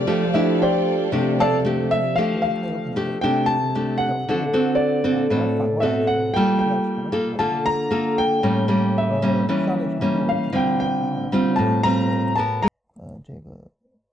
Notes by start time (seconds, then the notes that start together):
Already playing: A3 F4 A4 C5 D5
0.05 F3 A3 D4 G4 A4
0.09 C5 F5
0.34 A3 D4 E4 G4 E5
0.62 G4 C5 D5 G5
1.12 C3 A3 D4 G4
1.40 A4 D5 F5 A5
1.65 A3 D4 G4
1.89 F3 G4 A4 C5 D5 E5
2.16 F3 A3 D4 G4 F5
2.42 F5
2.96 A3 D4 G4
3.21 C3 A3 D4 G4 G5
3.46 A5
3.75 A3 D4 G4
3.98 F#5
4.29 D3 C4 F#4 A4
4.53 C4 F#4 A4
4.75 D5
5.04 C4 F#4 A4
5.30 A2 C4 F#4 A4
5.80 C4 F#4 A4 E5
6.07 F#5
6.34 G3 A#3 F4 A4 G5
6.59 G5
7.12 A#3 F4 A4
7.39 D3 A#3 F4 A4 A5
7.66 A#5
7.91 A#3 F4 A4
8.18 G5
8.43 A2 G3 A#3 C#4
8.68 G3 A#3 C#4
8.98 E5
9.22 G3 A#3 C#4
9.49 E3 G3 A#3 C#4
10.01 G3 A#3 C#4
10.29 F5
10.52 D3 G3 C4 F4 G5
10.80 G5
11.32 G3 C4 F4
11.56 A2 A5
11.83 G3 C4 F4 A#5
12.36 B3 F#4 A#4 A5
12.62 G#3 A#5